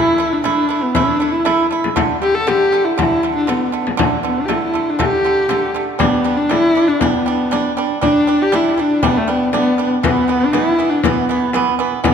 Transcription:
Already playing: A3 E4
0.18 A3 E4
0.32 D4, frame drum
0.44 A3 D4 E4, frame drum
0.69 A3 E4, frame drum
0.83 B3
0.95 A3 D4 E4, frame drum
1.20 A3 E4
1.32 E4, frame drum
1.45 A3 E4, frame drum
1.71 A3 E4
1.84 frame drum
1.96 D3 A3, frame drum
2.22 D3 A3 G4
2.35 A4, frame drum
2.47 D3 A3 G4, frame drum
2.72 D3 A3, frame drum
2.85 E4
2.98 D3 A3 E4, frame drum
3.23 D3 A3
3.36 D4, frame drum
3.47 D3 A3 B3, frame drum
3.72 D3 A3
3.87 frame drum
3.97 D3 A3, frame drum
4.23 D3 A3 B3
4.37 D4, frame drum
4.46 D3 A3 G4, frame drum
4.52 E4
4.64 E4
4.74 D3 A3, frame drum
4.90 D4
4.99 D3 A3 G4, frame drum
5.25 D3 A3
5.37 frame drum
5.49 D3 A3, frame drum
5.74 D3 A3
5.99 G3 B3 D4, frame drum
6.24 G3 D4
6.37 D4
6.49 G3 D4 E4, frame drum
6.75 G3 D4, frame drum
6.88 D4, frame drum
7.00 G3 B3 D4, frame drum
7.26 G3 D4
7.51 G3 D4, frame drum
7.77 G3 D4
7.90 frame drum
8.01 G3 D4, frame drum
8.27 G3 D4
8.42 G4
8.52 G3 D4 E4, frame drum
8.66 E4
8.77 G3 D4, frame drum
8.90 frame drum
9.03 G3 B3 D4, frame drum
9.18 A3
9.28 G3 B3 D4
9.53 G3 B3 D4, frame drum
9.78 G3 D4
9.91 frame drum
10.03 E3 B3, frame drum
10.28 E3 B3
10.41 D4
10.52 E3 B3 E4, frame drum
10.79 E3 B3, frame drum
10.90 D4, frame drum
11.03 E3 B3, frame drum
11.29 E3 B3
11.53 E3 B3, frame drum
11.79 E3 B3
11.91 frame drum
12.04 E3 B3, frame drum

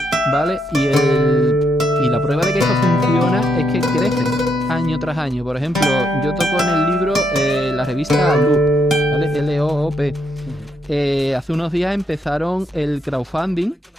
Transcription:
Already playing: G4 G5 A5
0.12 E5
0.75 D5
0.93 D3 D5
1.80 E5
2.42 D5
2.60 B2 B4
2.82 G3
3.02 B3
3.21 D4
3.42 G4
3.83 B4
3.88 B4
3.98 B4
4.05 B4
4.11 B4
4.17 B4
4.25 B4
4.32 B4
4.39 B4
4.46 B4
5.75 G3
5.82 G5
6.40 G5
6.59 E5
7.15 D5
7.36 D5
7.58 E5
8.10 D3 B4
8.37 D5
8.91 G5

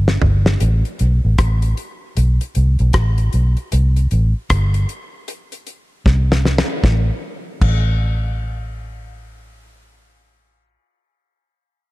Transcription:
Already playing: G1
0.08 snare
0.22 G1, floor tom
0.46 snare
0.60 A1, closed hi-hat
0.85 closed hi-hat
0.99 B1, closed hi-hat
1.25 A1
1.38 kick, cross-stick, closed hi-hat
1.62 closed hi-hat
1.77 closed hi-hat
2.17 B1, closed hi-hat
2.41 closed hi-hat
2.55 C2, closed hi-hat
2.79 B1, closed hi-hat
2.93 A1, kick, cross-stick, closed hi-hat
3.18 closed hi-hat
3.33 B1, closed hi-hat
3.57 closed hi-hat
3.72 C2, closed hi-hat
3.96 closed hi-hat
4.11 A1, closed hi-hat
4.50 G1, kick, cross-stick, closed hi-hat
4.74 closed hi-hat
4.89 closed hi-hat
5.28 closed hi-hat
5.52 closed hi-hat
5.67 closed hi-hat
6.06 C2, kick, snare
6.32 snare
6.45 snare
6.58 snare
6.84 A1, kick, snare
7.62 A1, kick, crash

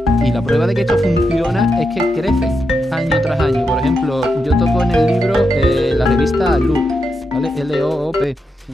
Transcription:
Already playing: E5
0.06 A#1 A#3, calabash thump
0.21 D5
0.48 A#2 A#4
0.76 C5
0.89 G1 A#4, calabash click
1.03 D5, calabash click
1.17 F4, calabash thump
1.31 E5
1.45 A#1 G5, calabash click
1.59 A#3
1.72 F5
2.00 F4 D5, calabash click
2.15 calabash click
2.27 C2 C4, calabash thump
2.42 E5
2.69 C3 C5
2.97 D5
3.10 A1 C5, calabash click
3.25 E5, calabash click
3.39 G4, calabash thump
3.55 F5
3.67 C2 A5, calabash click
3.83 C4
3.96 G5
4.23 G4 E5, calabash click
4.37 calabash click
4.50 A#1 A#3, calabash thump
4.66 F5
4.80 G5
4.93 A#2 A#4 F5
5.08 E5
5.21 D5
5.34 G1 A#4 C5, calabash click
5.51 D5
5.63 F4 C5, calabash thump
5.77 A#4
5.91 A#1 A4
6.06 A#3 G4
6.18 D2 A4
6.34 G4
6.46 C2 F4, calabash click
6.61 E4
6.75 C4 G5
6.90 F5
7.03 D5
7.31 C4
7.45 G5
7.73 G4 C5
8.14 G4 D5

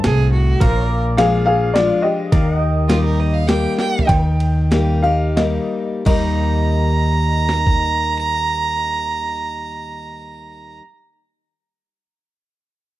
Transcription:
Already playing: A4 C5 F5 A5
0.04 C2 A2 G#4, snare, ride
0.32 F#4
0.60 A#1 A#2 A#4 C5 F5, kick, ride
0.86 D5
1.17 F3 G#3 D4 F4 G#4 F5, snare, ride
1.46 G#4 F5
1.74 F3 G#3 D4 F4 D5, snare, ride
2.02 G4 D#5
2.32 D#2 D#3 A#4 D5 F5, kick, ride
2.53 D#5
2.60 G5
2.89 G3 A#3 D#4 F4 G4, snare, ride
3.05 A#4
3.20 D#5
3.34 F5
3.48 G3 A#3 D#4 G4 G5, snare, ride
3.78 G5, snare
3.99 floor tom
4.07 D#2 D#3 G5, kick, ride
4.40 ride
4.71 G3 A#3 D#4 G4, snare, ride
5.02 D#4 G4 F5
5.37 G3 A#3 D#4 G4 D#5, snare, ride
6.05 D#2 D#3 G3 A#3 D#4 G4 D#5 A#5, kick, crash
7.49 snare
7.67 kick

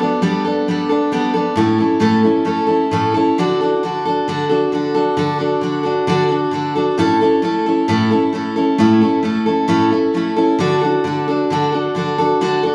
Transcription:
0.00 B3 D4 A4
0.22 G3 B3 D4 A4
0.44 B3 D4 A4
0.68 G3 B3 D4 A4
0.89 B3 D4 A4
1.12 G3 B3 D4 A4
1.34 B3 D4 A4
1.56 A2 A3 C#4 E4 A4
1.78 C#4 E4 A4
2.00 A2 A3 C#4 E4 A4
2.23 C#4 E4 A4
2.45 A3 C#4 E4 A4
2.67 C#4 E4 A4
2.91 A2 A3 C#4 E4 A4
3.14 C#4 E4 A4
3.38 D3 D4 F#4 A4
3.61 D4 F#4 A4
3.83 D3 D4 F#4 A4
4.05 D4 F#4 A4
4.28 D3 D4 F#4 A4
4.49 D4 F#4 A4
4.72 D3 D4 F#4 A4
4.94 D4 F#4 A4
5.17 D3 D4 F#4 A4
5.39 D4 F#4 A4
5.61 D3 D4 F#4 A4
5.83 D4 F#4 A4
6.07 D3 D4 F#4 A4
6.29 D4 F#4 A4
6.51 D3 D4 F#4 A4
6.75 D4 F#4 A4
6.98 A2 A3 C#4 E4 A4
7.21 C#4 E4 A4
7.42 A3 C#4 E4 A4
7.66 C#4 E4 A4
7.88 A2 A3 C#4 E4 A4
8.11 C#4 E4 A4
8.33 A3 C#4 E4 A4
8.56 C#4 E4 A4
8.78 A2 A3 C#4 E4 A4
9.01 C#4 E4 A4
9.23 A3 C#4 E4 A4
9.46 C#4 E4 A4
9.68 A2 A3 C#4 E4 A4
9.90 C#4 E4 A4
10.14 A3 C#4 E4 A4
10.36 C#4 E4 A4
10.59 D3 D4 F#4 A4
10.81 D4 F#4 A4
11.04 D3 D4 F#4 A4
11.28 D4 F#4 A4
11.50 D3 D4 F#4 A4
11.72 D4 F#4 A4
11.95 D3 D4 F#4 A4
12.18 D4 F#4 A4
12.41 D3 D4 F#4 A4
12.63 D4 F#4 A4

